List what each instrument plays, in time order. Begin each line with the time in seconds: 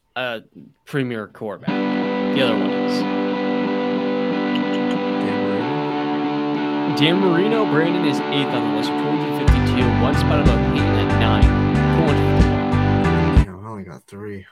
1.68 overdriven electric guitar G3 B3 D4 B4
2.02 overdriven electric guitar B3 D4 B4
2.35 overdriven electric guitar G3 B3 D4 B4
2.68 overdriven electric guitar B3 D4 B4
3.00 overdriven electric guitar G3 B3 D4 B4
3.33 overdriven electric guitar B3 D4 B4
3.64 overdriven electric guitar G3 B3 D4 B4
3.98 overdriven electric guitar B3 D4 B4
4.30 overdriven electric guitar G3 B3 D4 B4
4.63 overdriven electric guitar B3 D4 B4
4.94 overdriven electric guitar G3 B3 D4 B4
5.27 overdriven electric guitar B3 D4 B4
5.59 overdriven electric guitar D3 D4 F#4 A4
5.91 overdriven electric guitar D4 F#4 A4
6.24 overdriven electric guitar D3 D4 F#4 A4
6.56 overdriven electric guitar D4 F#4 A4
6.88 overdriven electric guitar D3 D4 F#4 A4
7.21 overdriven electric guitar D4 F#4 A4
7.53 overdriven electric guitar D3 D4 F#4 A4
7.84 overdriven electric guitar D4 F#4 A4
8.18 overdriven electric guitar D3 D4 F#4 A4
8.50 overdriven electric guitar D4 F#4 A4
8.82 overdriven electric guitar D3 D4 F#4 A4
9.16 overdriven electric guitar D4 F#4 A4
9.47 picked electric bass G1, overdriven electric guitar G2 D3 G3 B3 D4 G4, kick, crash
9.80 picked electric bass G1, overdriven electric guitar G2 D3 G3 B3 D4 G4, closed hi-hat
10.11 picked electric bass E1, overdriven electric guitar G2 D3 G3 B3 D4 G4, closed hi-hat
10.45 picked electric bass C2, overdriven electric guitar G2 D3 G3 B3 D4 G4, kick, snare, closed hi-hat
10.77 picked electric bass G1, overdriven electric guitar G2 D3 G3 B3 D4 G4, closed hi-hat
11.09 picked electric bass G1, overdriven electric guitar G2 D3 G3 B3 D4 G4, closed hi-hat
11.42 picked electric bass G1, overdriven electric guitar G2 D3 G3 B3 D4 G4, kick, closed hi-hat
11.74 picked electric bass D2, overdriven electric guitar G2 D3 G3 B3 D4 G4, closed hi-hat
12.07 picked electric bass G1, overdriven electric guitar G2 D3 G3 B3 D4 G4, closed hi-hat
12.40 overdriven electric guitar G2 D3 G3 B3 D4 G4, kick, snare, closed hi-hat
12.72 picked electric bass G1, overdriven electric guitar G2 D3 G3 B3 D4 G4, closed hi-hat
13.04 picked electric bass E2, overdriven electric guitar G2 D3 G3 B3 D4 G4, closed hi-hat
13.36 picked electric bass D2, overdriven electric guitar D3 A3 D4 F#4, clean electric guitar F#3 E4, kick, closed hi-hat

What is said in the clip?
a premier quarterback though. The other one is. Dan Marino. Dan Marino, Brandon is eighth on the list with 252, one spot above Peyton at nine with 251. God damn, I only got three.